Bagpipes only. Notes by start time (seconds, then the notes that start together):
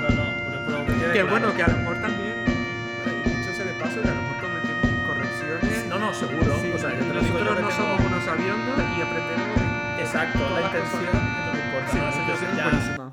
Already playing: A#2 A#3 F5
0.76 F5 G5
0.87 D#5
1.16 F5
1.20 D#5
1.28 D5
1.56 A#5
1.60 G5
1.66 F5
2.06 D#5
2.46 D5
3.04 D#5
3.24 D5
3.80 C5 F5
4.03 A#4
4.39 D#5 F5
5.19 D5 F5
5.40 C5
5.61 D5
6.00 D#5
6.30 D#5 F5
6.41 D5
6.81 C5
6.90 C5 D5
7.00 A#4
7.61 D4
7.97 F4 G4
8.28 F4 G4
8.38 D#4
8.79 D4
9.37 D#4
9.45 F4
9.49 D#4
9.57 D4
10.12 C4 F4
10.35 A#3
10.72 D#4 F4
11.03 D#4 F4
11.13 D4
11.53 C4
11.82 D#4 F4
11.94 D4
12.34 F4